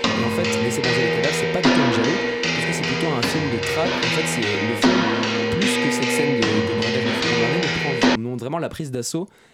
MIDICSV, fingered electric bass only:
0, 0, Header, 1, 2, 480
1, 0, Start_track
1, 0, Tempo, 798935
1, 23, Time_signature, 4, 2, 24, 8
1, 4900, End_track
2, 0, Start_track
2, 0, Title_t, "Fingered electric bass"
2, 0, Program_c, 0, 33
2, 23, Note_on_c, 0, 45, 98
2, 439, Note_off_c, 0, 45, 0
2, 499, Note_on_c, 0, 40, 88
2, 916, Note_off_c, 0, 40, 0
2, 984, Note_on_c, 0, 35, 90
2, 1399, Note_off_c, 0, 35, 0
2, 1464, Note_on_c, 0, 40, 89
2, 1879, Note_off_c, 0, 40, 0
2, 1941, Note_on_c, 0, 37, 99
2, 2357, Note_off_c, 0, 37, 0
2, 2419, Note_on_c, 0, 40, 93
2, 2628, Note_off_c, 0, 40, 0
2, 2662, Note_on_c, 0, 44, 80
2, 2871, Note_off_c, 0, 44, 0
2, 2902, Note_on_c, 0, 45, 84
2, 3318, Note_off_c, 0, 45, 0
2, 3381, Note_on_c, 0, 47, 91
2, 3797, Note_off_c, 0, 47, 0
2, 3861, Note_on_c, 0, 45, 93
2, 4276, Note_off_c, 0, 45, 0
2, 4346, Note_on_c, 0, 40, 92
2, 4759, Note_off_c, 0, 40, 0
2, 4820, Note_on_c, 0, 35, 94
2, 4900, Note_off_c, 0, 35, 0
2, 4900, End_track
0, 0, End_of_file